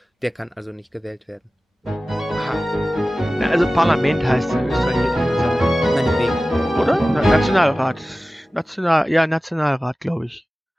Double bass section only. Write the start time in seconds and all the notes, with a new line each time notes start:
1.86 G#1
2.09 G#1
2.31 G#1
2.53 G#1
2.75 G#1
2.97 G#1
3.19 G#1
3.41 G#1
3.63 G#1
3.84 G#1
4.06 G#1
4.28 G#1
4.51 B1
4.72 B1
4.94 B1
5.16 E1
5.38 E1
5.60 E1
5.83 D#2
6.05 D#2
6.28 D#2
6.52 D#2
6.75 D#2
6.99 D#2
7.23 G#1